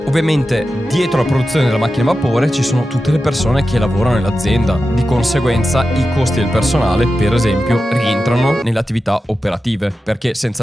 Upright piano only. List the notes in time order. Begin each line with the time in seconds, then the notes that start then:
Already playing: G#3
0.17 G#3
0.53 G#3
0.90 G#3
1.25 C#3
1.60 G#3
1.97 C#3
2.33 G#3
2.69 C#3
3.05 G#3
3.39 F#3
3.76 F#3
4.11 F#3
4.47 F#3
4.82 F#3
5.18 F#3
5.53 F3
5.90 C4
6.27 F3
6.62 C4
6.97 F3
7.34 C4
7.70 A#3
8.06 F4
8.42 G#4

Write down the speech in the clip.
Ovviamente dietro la produzione della macchina a vapore ci sono tutte le persone che lavorano nell'azienda, di conseguenza i costi del personale, per esempio, rientrano nelle attività operative, perché senza